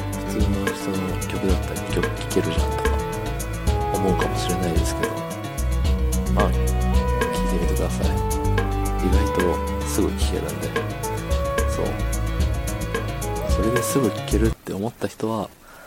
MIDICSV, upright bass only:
0, 0, Header, 1, 2, 480
1, 0, Start_track
1, 0, Tempo, 545455
1, 1310, Time_signature, 4, 2, 24, 8
1, 12784, End_track
2, 0, Start_track
2, 0, Title_t, "Upright bass"
2, 0, Program_c, 0, 32
2, 0, Note_on_c, 0, 31, 98
2, 304, Note_off_c, 0, 31, 0
2, 352, Note_on_c, 0, 31, 88
2, 442, Note_off_c, 0, 31, 0
2, 948, Note_on_c, 0, 31, 83
2, 1040, Note_off_c, 0, 31, 0
2, 1069, Note_on_c, 0, 38, 79
2, 1188, Note_off_c, 0, 38, 0
2, 1188, Note_on_c, 0, 33, 89
2, 1623, Note_off_c, 0, 33, 0
2, 1669, Note_on_c, 0, 33, 95
2, 2463, Note_off_c, 0, 33, 0
2, 2510, Note_on_c, 0, 37, 95
2, 2601, Note_off_c, 0, 37, 0
2, 2629, Note_on_c, 0, 28, 72
2, 2812, Note_off_c, 0, 28, 0
2, 2868, Note_on_c, 0, 33, 78
2, 3543, Note_off_c, 0, 33, 0
2, 3590, Note_on_c, 0, 33, 91
2, 4144, Note_off_c, 0, 33, 0
2, 4190, Note_on_c, 0, 33, 95
2, 4281, Note_off_c, 0, 33, 0
2, 4908, Note_on_c, 0, 35, 84
2, 5463, Note_off_c, 0, 35, 0
2, 5509, Note_on_c, 0, 35, 99
2, 6304, Note_off_c, 0, 35, 0
2, 6352, Note_on_c, 0, 39, 100
2, 6442, Note_off_c, 0, 39, 0
2, 6473, Note_on_c, 0, 30, 81
2, 6654, Note_off_c, 0, 30, 0
2, 6711, Note_on_c, 0, 35, 76
2, 7070, Note_on_c, 0, 31, 81
2, 7083, Note_off_c, 0, 35, 0
2, 7384, Note_off_c, 0, 31, 0
2, 7430, Note_on_c, 0, 31, 88
2, 8035, Note_off_c, 0, 31, 0
2, 8035, Note_on_c, 0, 38, 74
2, 8947, Note_off_c, 0, 38, 0
2, 9349, Note_on_c, 0, 33, 93
2, 10144, Note_off_c, 0, 33, 0
2, 10190, Note_on_c, 0, 37, 94
2, 10281, Note_off_c, 0, 37, 0
2, 10310, Note_on_c, 0, 28, 74
2, 10493, Note_off_c, 0, 28, 0
2, 10553, Note_on_c, 0, 33, 81
2, 11225, Note_off_c, 0, 33, 0
2, 11271, Note_on_c, 0, 33, 92
2, 11825, Note_off_c, 0, 33, 0
2, 11872, Note_on_c, 0, 33, 92
2, 11962, Note_off_c, 0, 33, 0
2, 12594, Note_on_c, 0, 35, 80
2, 12784, Note_off_c, 0, 35, 0
2, 12784, End_track
0, 0, End_of_file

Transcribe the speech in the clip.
普通の人の曲だったら2曲聴けるじゃんとか、思うかもしれないですけど、まあ、聞いてみてください。意外とすぐ聞けるんで。そう。それですぐ聞けるって思った人は、